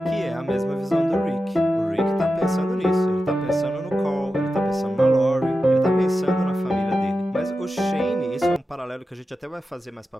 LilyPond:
\new Staff \with { instrumentName = "Upright piano" } { \time 4/4 \key g \major \tempo 4 = 140 <e e' e''>4 <g g' b'>4 <e e' e''>8 <g g' b'>4 <e e' e''>8~ | <e e' e''>8 <g g' a'>8 <e e' e''>8 <fis fis' a'>4 <fis fis' a'>4 <d d' d''>8 | <d d' d''>4 <g g' b'>4 <d d' d''>8 <g g' b'>4 <c c' c''>8~ | <c c' c''>8 <e e' g'>8 <c c' c''>8 <fis fis' a'>4 <fis fis' a'>4 <g g' g''>8 |
<g g' g''>4 <b b' d''>4 <g g' g''>8 <b b' d''>4 <f f' f''>8 | }